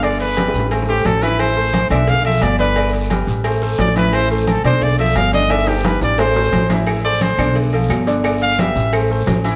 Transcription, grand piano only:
X:1
M:4/4
L:1/8
Q:1/4=175
K:Am
V:1 name="Grand piano"
[D,Dd]2 [G,GB]2 [A,Ac] [A,Ac]2 [E,Ee]- | [E,Ee] [A,Ac]2 [D,Dd]2 [F,FA]2 [D,Dd] | [D,Dd]2 [G,GB]2 [A,Ac] [A,Ac]2 [E,Ee]- | [E,Ee] [A,Ac]2 [D,Dd]2 [F,FA]2 [D,Dd] |
[D,Dd]2 [G,GB]2 [A,Ac] [A,Ac]2 [E,Ee]- | [E,Ee] [A,Ac]2 [D,Dd]2 [F,FA]2 [D,Dd] | [D,Dd]2 [G,GB]2 [A,Ac] [A,Ac]2 [E,Ee] |]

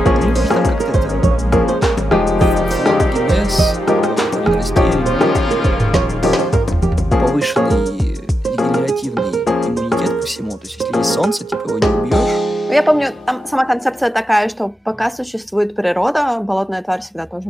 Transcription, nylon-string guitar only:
X:1
M:4/4
L:1/16
Q:1/4=102
K:Bbdor
V:1 name="Nylon-string guitar"
d z c B z B c z d z B c B z A z | e z c B z B c z e z B c B z A z | d z c B z B c z d z B c B z G z | z2 c d B2 z3 c z B A z c B |
z2 c d B2 z3 c z B A z c B | A2 A8- A2 z4 |]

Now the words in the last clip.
Но у него же там как-то это флорогенез по поводу управления растениями и какой-то там повышенный регенеративный иммунитет ко всему. То есть, если есть солнце, типа его не убьешь. Ну, я помню, там сама концепция такая, что пока существует природа, болотная тварь всегда тоже